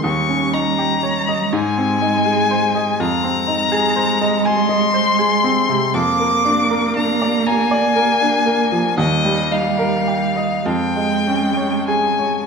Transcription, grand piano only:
\new Staff \with { instrumentName = "Grand piano" } { \time 6/8 \key aes \major \tempo 4. = 40 ees,16 des'16 ees'16 g'16 des''16 ees''16 aes,16 c'16 ees'16 aes'16 c''16 ees''16 | \key bes \dorian f,16 c'16 ees'16 aes'16 c''16 ees''16 aes''16 ees''16 c''16 aes'16 c'16 c16 | f,16 bes16 d'16 bes'16 d'16 d''16 bes''16 d''16 bes'16 d'16 bes16 f16 | ees,16 g16 ees'16 bes'16 g'16 ees''16 f,16 aes16 des'16 des''16 aes'16 des''16 | }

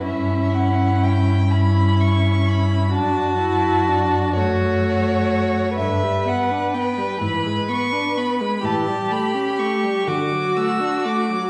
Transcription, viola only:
\new Staff \with { instrumentName = "Viola" } { \time 6/8 \key d \major \tempo 4. = 42 cis'4. cis'4. | d'8 e'8 d'8 a4. | d16 g16 b16 d'16 b16 g16 e16 gis16 b16 d'16 b16 gis16 | e16 g16 a16 cis'16 a16 g16 d16 fis16 a16 d'16 a16 fis16 | }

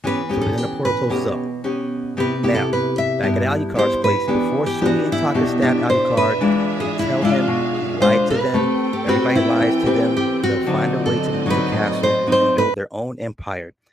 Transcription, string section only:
\new Staff \with { instrumentName = "String section" } { \time 4/4 \key e \minor \tempo 4 = 113 << { r1 | r1 | <d' g' e''>1 | <gis' f''>1 |
<a' b' g''>1 | <fis' d'' ees''>1 | } \\ { r1 | r1 | r1 | r1 |
c'1~ | c'1 | } >> }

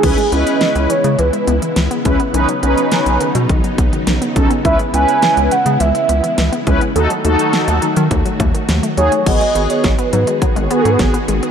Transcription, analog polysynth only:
\new Staff \with { instrumentName = "Analog polysynth" } { \time 4/4 \key cis \minor \tempo 4 = 104 <cis' e' b'>16 r16 <cis' e' b'>4 r2 <cis' e' b'>16 r16 | <cis' dis' b'>16 r16 <cis' dis' b'>4 r2 <cis' dis' a'>16 r16 | <cis' e' b'>16 r16 <cis' e' b'>4 r2 <cis' e' b'>16 r16 | <dis' fis' a'>16 r16 <dis' fis' a'>4 r2 <dis' fis' gis'>16 r16 |
<b fis' gis'>4 r4. <b fis' gis'>4 r8 | }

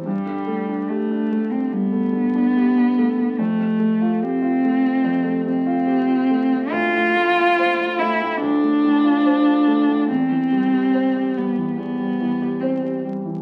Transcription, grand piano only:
\new Staff \with { instrumentName = "Grand piano" } { \time 4/4 \key c \major \tempo 4 = 72 g,16 d16 a16 d'16 g'16 d'16 a16 d16 g,16 a16 d16 d'16 g'16 d'16 a16 d16 | f,16 c16 a16 f'16 g'16 f'16 a16 c16 f,16 a16 c16 f'16 g'16 f'16 a16 c16 | d,16 a,16 a16 f'16 c''16 f'16 a16 a,16 d,16 a16 a,16 f'16 c''16 f'16 a16 a,16 | e,16 e16 g16 g'16 c''16 g'16 g16 e16 e,16 g16 e16 g'16 c''16 g'16 g16 e16 | }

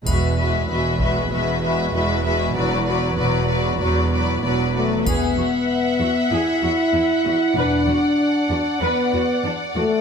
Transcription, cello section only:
\new Staff \with { instrumentName = "Cello section" } { \clef bass \time 4/4 \key e \major \tempo 4 = 96 e,4 e,4 e,4 e,4 | e,4 e,4 e,4 e,4 | e,8 e,8 r8 e,8 e,8 e,8 e,8 e,8 | e,8 e,8 r8 e,8 e,8 e,8 e,8 e,8 | }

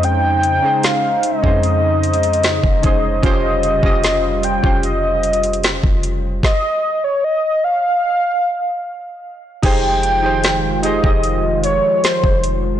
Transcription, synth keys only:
\new Staff \with { instrumentName = "Synth keys" } { \time 4/4 \key f \minor \tempo 4 = 75 <des' ees' aes' c''>8 r16 <des' ees' aes' c''>8. r16 <des' ees' aes' c''>4~ <des' ees' aes' c''>16 r8 <des' ees' aes' c''>16 r16 | <des' f' g' c''>8 r16 <des' f' g' ees''>8. r16 <des' f' g' c''>4~ <des' f' g' c''>16 r4 | r1 | <ees' g' aes' c''>8 r16 <ees' g' aes' c''>8 r16 <ees' g' aes' c''>16 <ees' g' aes' ees''>4~ <ees' g' aes' ees''>16 r4 | }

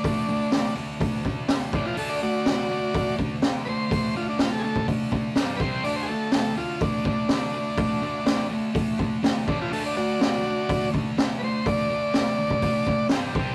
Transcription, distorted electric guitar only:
\new Staff \with { instrumentName = "Distorted electric guitar" } { \clef bass \time 4/4 \key d \mixolydian \tempo 4 = 124 <d a>8 <d a>8 <d a>8 <d a>8 <d a>8 <d a>8 <d a>8 <a, e a>8 | <d a d'>8 <d a>8 <d a>8 <d a>8 <d a>8 <d a>8 <d a>8 <d a>8 | <d a>8 <d a>8 <d a>8 <d a>8 <d a>8 <d a>8 <g, d g>8 <c g c'>8 | <d a d'>8 <d a>8 <d a>8 <d a>8 <d a>8 <d a>8 <d a>8 <d a>8 |
<d a>8 <d a>8 <d a>8 <d a>8 <d a>8 <d a>8 <d a>8 <a, e a>8 | <d a d'>8 <d a>8 <d a>8 <d a>8 <d a>8 <d a>8 <d a>8 <d a>8 | <d a>8 <d a>8 <d a>8 <d a>8 <d a>8 <d a>8 <g, d g>8 <c g c'>8 | }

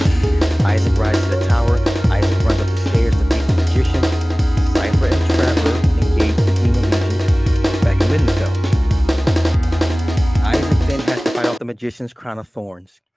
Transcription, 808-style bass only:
\new Staff \with { instrumentName = "808-style bass" } { \clef bass \time 4/4 \key ees \phrygian \tempo 4 = 166 ees,4. ges,2~ ges,8~ | ges,4. ges,2~ ges,8 | des,4. fes,2~ fes,8~ | fes,4. fes,2~ fes,8 |
ees,4. ges,2~ ges,8~ | ges,4. ges,2~ ges,8 | des,4. fes,2~ fes,8~ | fes,4. fes,8 r2 | }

